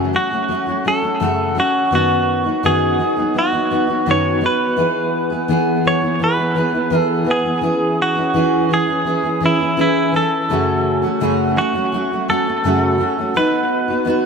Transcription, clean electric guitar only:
0.16 F#4
0.88 A4
1.60 F#4
1.95 F#4
2.66 G#4
3.39 F#4
4.11 C#5
4.46 B4
5.88 C#5
6.24 B4
7.00 A4
7.31 G#4
8.02 F#4
8.74 G#4
9.46 E4
9.81 E4
10.16 A4
11.58 F#4
12.30 A4
13.37 B4

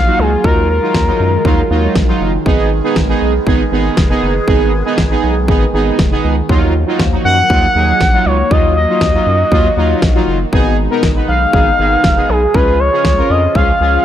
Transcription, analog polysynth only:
0.06 F#3 D#4 F#4
0.44 F#3 D#4 F4
0.82 F#3 D#4 F4
1.07 F#3 D#4 F4
1.45 F#3 D#4 F4
1.70 F#3 D#4 F4
2.08 F#3 D#4 F4
2.46 B3 D#4 G#4
2.84 B3 D#4 G#4
3.09 B3 D#4 G#4
3.47 B3 D#4 G#4
3.72 B3 D#4 G#4
4.10 B3 D#4 G#4
4.48 B3 D#4 G#4
4.85 B3 D#4 G#4
5.11 B3 D#4 G#4
5.48 B3 D#4 G#4
5.74 B3 D#4 G#4
6.11 B3 D#4 G#4
6.49 F#3 D#4 F4
6.87 F#3 D#4 F4
7.12 F#3 D#4 F#4
7.50 F#3 D#4 F4
7.75 F#3 D#4 G#4
8.13 F#3 D#4 F4
8.51 F#3 D#4 F4
8.89 F#3 D#4 F4
9.14 F#3 D#4 F4
9.52 F#3 D#4 F4
9.77 F#3 D#4 F4
10.15 F#3 D#4 F4
10.53 B3 D#4 G#4
10.90 B3 D#4 A#4
11.16 B3 D#4 B4
11.54 B3 D#4 G#4
11.79 B3 D#4 G#4
12.17 B3 D#4 G#4
12.54 C#4 F4 G#4
12.92 C#4 F4 G#4
13.18 C#4 F4 A#4
13.55 C#4 F4 G#4
13.81 C#4 F4 G#4

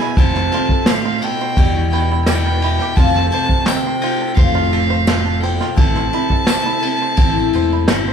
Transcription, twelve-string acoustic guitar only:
Already playing: E4 G#4 B4
0.17 F3 A3 C4 A4 C5
0.52 C4 A4 C5
0.86 A3 C4 A4 C5
1.22 A4 C5
1.56 E3 G3 E4 G4 B4
2.26 G3 E4 G4 B4
2.60 E4 G4 B4
2.96 F3 A3 C4 F4 A4
3.31 C4 F4 A4
3.65 A3 C4 F4 A4
4.35 F3 A3 C4 F4 A4
5.05 A3 C4 F4 A4
5.40 F4 A4
5.75 A2 E3 A3 C4 E4 A4
6.10 A3 C4 E4 A4
6.45 A3 C4 E4 A4
6.80 A3 C4 E4 A4
7.16 A2 E3 A3 C4 E4 A4
7.87 A3 C4 E4 A4

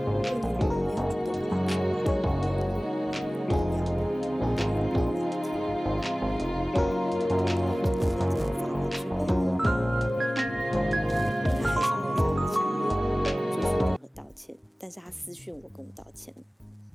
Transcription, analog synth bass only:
0.07 G#1
0.43 A#1
0.61 F#1
0.97 F#1
1.34 F#2
1.52 F#2
2.06 F#1
2.24 F#1
3.50 F1
4.41 A#1
4.59 G#1
4.95 A#1
5.67 G#1
5.85 G#1
6.22 G#1
6.40 F1
6.76 F#1
7.12 F#2
7.30 F#2
7.84 F#1
8.02 F#1
8.20 F#2
8.39 G#1
8.75 F#1
8.93 F#1
9.11 F#1
9.29 F#2
9.65 A#1
10.55 G#1
10.73 G#1
11.45 G#1
11.64 G#1
12.18 F#1
12.90 F#1
13.63 F#1
13.80 F#2

